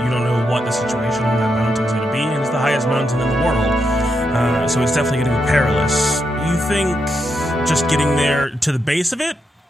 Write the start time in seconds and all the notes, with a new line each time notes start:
Already playing: B2 A3 D4 A4
0.45 B4
0.98 A2 A4
2.02 B2
2.54 D5
2.80 B4
3.07 A1 A2 B3 E4 C#5
3.84 A4
4.08 E2 B4
4.36 C#5
4.61 A4
4.88 B4
5.12 D2 D3 D4 F#4 A4
6.16 D2 F#4
7.22 E2 E3 B3 E4 B4
8.25 C#3